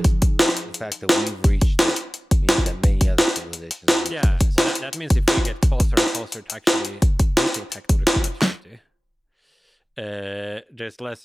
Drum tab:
HH |x-x-x-x-x-x-x-x-|x-x-x-x-x-x-x-x-|x-x-x-x-x-x-x-x-|x-x-x-x-x-x-x-x-|
CP |----------------|----------------|----------------|----------------|
SD |----oo------o---|----oo------o---|----oo------o---|----oo------o---|
BD |o-o-------------|o-o-------o--o--|o-o-------------|o-o-------o--o--|

HH |x-x-x-x-x-x-x-x-|x-x-x-x-x-x-x-x-|----------------|----------------|
CP |----------------|----------------|x---------------|----------------|
SD |----oo------o---|----oo------o---|o---------------|----------------|
BD |o-o-------------|o-o-------o--o--|----------------|----------------|